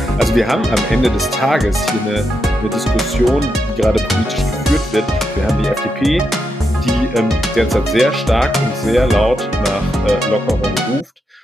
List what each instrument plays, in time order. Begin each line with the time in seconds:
Already playing: ambient pad C#3 F3 G#3 F4
0.08 analog synth bass G1, clean electric guitar C#4 F4 G#4
0.21 analog synth bass F#1, clean electric guitar A#3 C#4 G#4, grand piano A#3 C#4 F#4 G#4 C#5, ambient pad A#3 F#4, synth pluck C#5, kick, closed hi-hat
0.36 muted clean electric guitar stroke
0.49 clean electric guitar A#3 C#4 G#4, grand piano A#3 C#4 F#4 G#4 C#5, closed hi-hat
0.64 analog synth bass A#1, clean electric guitar A#3 C#4 G#4, synth pluck D#5, kick
0.77 grand piano A#3 C#4 F#4 G#4 C#5, synth pluck C#5, muted clean electric guitar stroke, snare, clap, closed hi-hat
0.92 analog synth bass F#1, muted clean electric guitar stroke
1.04 analog synth bass F#2, clean electric guitar A#3 C#4 G#4, grand piano A#3 C#4 F#4 G#4 A#4, kick, closed hi-hat
1.19 clean electric guitar A#3 C#4 G#4, synth pluck D#5, closed hi-hat
1.32 clean electric guitar A#3 C#4 G#4, synth pluck C#5, closed hi-hat
1.47 muted clean electric guitar stroke
1.60 analog synth bass F#1, muted clean electric guitar stroke, kick, closed hi-hat
1.75 clean electric guitar A#3 C#4 G#4, synth pluck D#5
1.88 clean electric guitar A#3 C#4 G#4, synth pluck F#5, snare, clap, closed hi-hat
2.16 analog synth bass G1, muted clean electric guitar stroke, open hi-hat
2.30 clean electric guitar A#3 C#4 G#4
2.43 analog synth bass F#1, clean electric guitar A#3 C#4 G#4, grand piano A#3 C#4 F#4 G#4 C#5, synth pluck C#5, kick, closed hi-hat
2.58 muted clean electric guitar stroke
2.71 clean electric guitar A#3 C#4 G#4, grand piano A#3 C#4 F#4 G#4 C#5, closed hi-hat
2.86 analog synth bass G#1, clean electric guitar A#3 C#4 G#4, synth pluck D#5, kick
2.99 synth pluck C#5, snare, clap, closed hi-hat
3.14 analog synth bass F#1, muted clean electric guitar stroke
3.27 analog synth bass F#2, clean electric guitar A#3 C#4 G#4, kick, closed hi-hat
3.41 clean electric guitar A#3 C#4 G#4, synth pluck D#5, closed hi-hat
3.55 synth pluck C#5, muted clean electric guitar stroke, kick, closed hi-hat
3.69 muted clean electric guitar stroke
3.82 analog synth bass F#1, clean electric guitar A#3 C#4 G#4, kick, closed hi-hat
3.97 synth pluck D#5, muted clean electric guitar stroke, closed hi-hat
4.10 analog synth bass F#2, clean electric guitar A#3 C#4 G#4, synth pluck F#5, snare, clap, closed hi-hat
4.25 grand piano A#3 C#4 F#4 G#4 D#5, muted clean electric guitar stroke
4.38 analog synth bass F#1, muted clean electric guitar stroke, open hi-hat
4.52 analog synth bass D2, clean electric guitar A#3 C#4 G#4
4.65 analog synth bass C#2, ambient pad C#3 F3 G#3 F4, clean electric guitar C#4 F4 G#4, grand piano F4 G#4 C#5, synth pluck C#5, kick, closed hi-hat, crash
4.80 muted clean electric guitar stroke
4.93 clean electric guitar C#4 F4 G#4, grand piano F4 G#4 C#5, closed hi-hat
5.08 analog synth bass F2, clean electric guitar C#4 F4 G#4, synth pluck D#5, kick
5.21 grand piano F4 G#4 C#5, synth pluck C#5, snare, clap, closed hi-hat
5.36 analog synth bass C#2, muted clean electric guitar stroke
5.49 analog synth bass C#3, clean electric guitar C#4 F4 G#4, grand piano F4 G#4 C#5, kick, closed hi-hat
5.63 clean electric guitar C#4 F4 G#4, synth pluck D#5, closed hi-hat
5.77 clean electric guitar C#4 F4 G#4, synth pluck C#5, closed hi-hat
5.91 muted clean electric guitar stroke
6.04 analog synth bass C#2, muted clean electric guitar stroke, kick, closed hi-hat
6.19 clean electric guitar C#4 F4 G#4, synth pluck D#5
6.32 clean electric guitar C#4 F4 G#4, synth pluck F5, snare, clap, closed hi-hat
6.47 muted clean electric guitar stroke
6.60 analog synth bass D2, muted clean electric guitar stroke, open hi-hat
6.75 clean electric guitar C#4 F4 G#4
6.88 analog synth bass C#2, clean electric guitar C#4 F4 G#4, grand piano F4 G#4 C#5, synth pluck C#5, kick, closed hi-hat
7.03 muted clean electric guitar stroke
7.15 clean electric guitar C#4 F4 G#4, grand piano F4 G#4 C#5, closed hi-hat
7.30 analog synth bass D#2, clean electric guitar C#4 F4 G#4, synth pluck D#5, kick
7.44 synth pluck C#5, snare, clap, closed hi-hat
7.58 analog synth bass C#2, muted clean electric guitar stroke
7.71 analog synth bass C#3, clean electric guitar C#4 F4 G#4, kick, closed hi-hat
7.86 clean electric guitar C#4 F4 G#4, synth pluck D#5, closed hi-hat
7.99 synth pluck C#5, muted clean electric guitar stroke, closed hi-hat
8.14 clean electric guitar C#4 F4 G#4
8.27 analog synth bass C#2, clean electric guitar C#4 F4 G#4, kick, closed hi-hat
8.42 synth pluck D#5
8.54 analog synth bass C#3, clean electric guitar C#4 F4 G#4, synth pluck F5, snare, clap, closed hi-hat
8.69 grand piano F4 G#4 C#5
8.82 analog synth bass C#2, muted clean electric guitar stroke, open hi-hat
8.97 analog synth bass G1, clean electric guitar C#4 F4 G#4
9.10 analog synth bass F#1, clean electric guitar A#3 C#4 G#4, grand piano A#3 C#4 F#4 G#4 C#5, ambient pad A#3 F#4, synth pluck C#5, kick, closed hi-hat
9.38 clean electric guitar A#3 C#4 G#4, grand piano A#3 C#4 F#4 G#4 C#5, closed hi-hat
9.52 analog synth bass A#1, clean electric guitar A#3 C#4 G#4, synth pluck D#5, kick
9.66 grand piano A#3 C#4 F#4 G#4 C#5, synth pluck C#5, snare, clap, closed hi-hat
9.80 analog synth bass F#1, muted clean electric guitar stroke
9.93 analog synth bass F#2, clean electric guitar A#3 C#4 G#4, grand piano A#3 C#4 F#4 G#4 C#5, kick, closed hi-hat
10.08 clean electric guitar A#3 C#4 G#4, synth pluck D#5, closed hi-hat
10.21 clean electric guitar A#3 C#4 G#4, synth pluck C#5, closed hi-hat
10.36 muted clean electric guitar stroke
10.49 analog synth bass F#1, muted clean electric guitar stroke, kick, closed hi-hat
10.64 clean electric guitar A#3 C#4 G#4, synth pluck D#5
10.77 clean electric guitar A#3 C#4 G#4, synth pluck F#5, snare, clap, closed hi-hat
10.92 muted clean electric guitar stroke